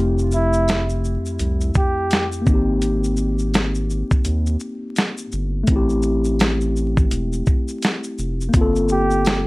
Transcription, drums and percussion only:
0.19 shaker
0.31 shaker
0.53 shaker
0.68 snare, closed hi-hat, tambourine, shaker
0.89 shaker
1.05 shaker
1.26 shaker
1.39 closed hi-hat, shaker
1.61 shaker
1.74 kick, shaker
2.10 snare, closed hi-hat, tambourine, shaker
2.32 shaker
2.47 kick, shaker
2.82 closed hi-hat, shaker
3.04 shaker
3.17 shaker
3.39 shaker
3.54 snare, closed hi-hat, tambourine, shaker
3.75 shaker
3.90 shaker
4.11 kick, shaker
4.25 closed hi-hat, shaker
4.46 shaker
4.60 shaker
4.96 snare, closed hi-hat, tambourine, shaker
5.18 shaker
5.32 shaker
5.67 kick, closed hi-hat, shaker
5.89 shaker
6.03 shaker
6.24 shaker
6.39 snare, closed hi-hat, tambourine, shaker
6.61 shaker
6.76 shaker
6.97 kick, shaker
7.11 closed hi-hat, shaker
7.33 shaker
7.46 kick, shaker
7.68 shaker
7.82 snare, closed hi-hat, tambourine, shaker
8.04 shaker
8.18 shaker
8.41 shaker
8.54 kick, closed hi-hat, shaker
8.76 shaker
8.89 shaker
9.11 shaker
9.25 snare, closed hi-hat, tambourine, shaker

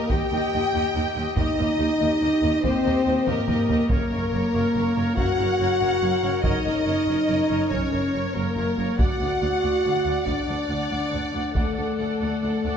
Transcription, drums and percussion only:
0.10 taiko
1.37 taiko
2.64 taiko
3.27 taiko low-mid
3.48 taiko low-mid
3.69 taiko low
3.90 taiko
5.17 taiko
6.44 taiko
7.71 taiko
8.99 taiko
10.27 taiko
11.55 taiko

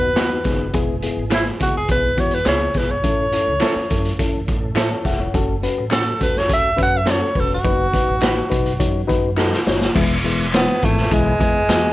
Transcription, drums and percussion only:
0.16 snare, clap, closed hi-hat, tambourine
0.44 kick, snare, closed hi-hat, tambourine
0.73 kick, closed hi-hat, tambourine
1.02 closed hi-hat
1.31 snare, clap, closed hi-hat, tambourine
1.59 kick, closed hi-hat, tambourine
1.88 kick, closed hi-hat, tambourine
2.17 kick, closed hi-hat, tambourine
2.31 closed hi-hat
2.46 snare, clap, closed hi-hat, tambourine
2.74 kick, snare, closed hi-hat, tambourine
3.04 kick, closed hi-hat, tambourine
3.32 closed hi-hat
3.61 snare, clap, closed hi-hat, tambourine
3.90 kick, closed hi-hat, tambourine
4.05 closed hi-hat
4.19 kick, closed hi-hat, tambourine
4.46 kick, closed hi-hat, tambourine
4.76 snare, clap, closed hi-hat, tambourine
5.04 kick, snare, closed hi-hat, tambourine
5.34 kick, closed hi-hat, tambourine
5.62 closed hi-hat, tambourine
5.91 snare, clap, closed hi-hat, tambourine
6.20 kick, closed hi-hat, tambourine
6.36 snare
6.50 kick, closed hi-hat
6.77 kick, closed hi-hat, tambourine
7.07 snare, clap, closed hi-hat, tambourine
7.35 kick, open hi-hat, tambourine
7.64 kick, closed hi-hat, tambourine
7.94 kick, closed hi-hat
8.22 snare, clap, closed hi-hat, tambourine
8.51 kick, closed hi-hat, tambourine
8.66 closed hi-hat
8.80 kick, closed hi-hat
9.08 kick, closed hi-hat, tambourine
9.37 snare, clap, tambourine
9.53 snare
9.66 snare, tambourine
9.81 snare
9.96 kick, crash, tambourine
10.23 closed hi-hat, tambourine
10.53 snare, clap, closed hi-hat, tambourine
10.82 kick, closed hi-hat, tambourine
10.97 snare
11.11 kick, closed hi-hat, tambourine
11.40 kick, closed hi-hat, tambourine
11.69 snare, clap, closed hi-hat, tambourine

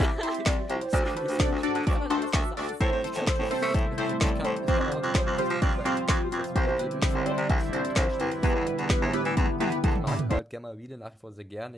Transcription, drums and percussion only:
0.23 closed hi-hat
0.34 closed hi-hat
0.46 kick, snare, clap, closed hi-hat
0.70 closed hi-hat
0.81 closed hi-hat
0.93 kick, closed hi-hat
1.17 closed hi-hat
1.28 closed hi-hat
1.40 kick, snare, clap, closed hi-hat
1.63 closed hi-hat
1.75 closed hi-hat
1.87 kick, closed hi-hat
2.11 closed hi-hat
2.22 closed hi-hat
2.33 kick, snare, clap, closed hi-hat
2.57 open hi-hat
2.69 closed hi-hat
2.81 kick, closed hi-hat
3.04 closed hi-hat
3.16 closed hi-hat
3.27 kick, snare, clap, closed hi-hat
3.51 closed hi-hat
3.63 closed hi-hat
3.74 kick, closed hi-hat
3.98 closed hi-hat
4.09 closed hi-hat
4.21 kick, snare, clap, closed hi-hat
4.45 closed hi-hat
4.56 closed hi-hat
4.68 kick, closed hi-hat
4.92 closed hi-hat
5.04 closed hi-hat
5.15 kick, snare, clap, closed hi-hat
5.39 closed hi-hat
5.50 closed hi-hat
5.62 kick, closed hi-hat
5.86 closed hi-hat
5.97 closed hi-hat
6.08 kick, snare, clap, closed hi-hat
6.32 closed hi-hat
6.44 closed hi-hat
6.56 kick, closed hi-hat
6.79 closed hi-hat
6.91 closed hi-hat
7.02 kick, snare, clap, closed hi-hat
7.26 closed hi-hat
7.38 closed hi-hat
7.49 kick, closed hi-hat
7.73 closed hi-hat
7.85 closed hi-hat
7.96 kick, snare, clap, closed hi-hat
8.20 closed hi-hat
8.31 closed hi-hat
8.43 kick, closed hi-hat
8.67 closed hi-hat
8.79 closed hi-hat
8.90 kick, snare, clap, closed hi-hat
9.13 closed hi-hat
9.25 closed hi-hat
9.37 kick, closed hi-hat, high tom
9.60 closed hi-hat, mid tom
9.72 closed hi-hat
9.84 kick, closed hi-hat, mid tom
9.95 mid tom
10.07 floor tom, open hi-hat
10.19 closed hi-hat, floor tom
10.31 kick, closed hi-hat

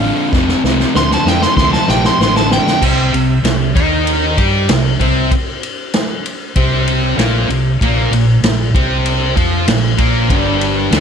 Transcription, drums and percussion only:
0.33 kick, snare
0.49 snare
0.65 snare
0.80 snare
0.95 snare
1.11 snare
1.27 snare
1.42 snare
1.57 kick, snare
1.73 snare
1.88 snare
2.04 snare
2.21 snare
2.36 snare
2.51 snare
2.67 snare
2.82 kick, crash
3.14 ride
3.45 snare, ride
3.76 kick, ride
4.07 ride
4.38 kick, ride
4.69 snare, ride
5.00 kick, ride
5.31 kick, ride
5.63 ride
5.94 snare, ride
6.26 ride
6.56 kick, ride
6.88 ride
7.19 snare, ride
7.50 ride
7.81 kick, ride
8.13 ride
8.44 snare, ride
8.75 kick, ride
9.06 ride
9.37 kick, ride
9.68 snare, ride
9.98 kick, ride
10.30 kick, ride
10.61 ride
10.92 snare, ride

